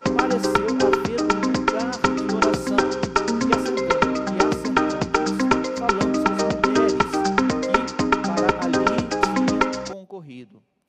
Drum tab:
SH |xxxxxxxxxxxxxxxx|xxxxxxxxxxxxxxxx|xxxxxxxxxxxxxxxx|xxxxxxxxxxxxxxxx|
SD |-r--r--r--r--r--|r--r--r--r--r--r|r--r--r--r--r--r|--r--r--r--r--r-|
T2 |------o-o-------|------o----o----|------o-o-------|------o----o----|
BD |o---o---o---o---|o---o---o---o---|o---o---o---o---|o---o---o---o---|

SH |xxxxxxxxxxxxxxxx|
SD |-r--r--r--r--r--|
T2 |------o-o-------|
BD |o---o---o---o---|